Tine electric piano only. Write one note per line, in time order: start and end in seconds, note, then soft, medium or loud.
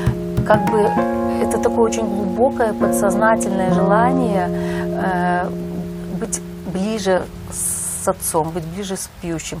0.00 0.99 F3 medium
0.00 0.97 F4 medium
0.00 0.99 G#4 medium
0.00 1.00 D#5 medium
0.53 0.66 G#5 medium
0.67 0.83 A#5 medium
0.84 1.13 G#5 medium
0.96 2.14 A#3 medium
0.96 2.14 F4 medium
0.96 2.15 C5 medium
0.96 2.15 C#5 loud
2.80 3.68 A#3 medium
2.80 3.69 F4 medium
2.80 3.69 C5 medium
2.80 3.70 C#5 medium
3.68 7.28 F3 medium
3.68 7.31 F4 medium
3.75 7.34 G#4 medium
3.75 7.38 D#5 medium